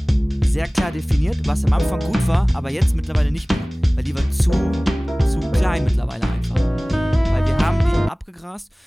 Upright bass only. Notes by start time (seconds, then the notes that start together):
0.09 C#2
0.66 muted upright bass stroke
0.78 D#2
1.46 C#2
2.14 B1
2.49 E2
2.82 D#2
3.38 muted upright bass stroke
3.50 E2
4.18 C#2
4.52 D#2
4.86 C#2
5.20 D2
5.54 C#2
6.10 muted upright bass stroke
6.22 A#1
6.79 muted upright bass stroke
6.91 G#1
7.25 F#1
7.59 G1
7.93 G1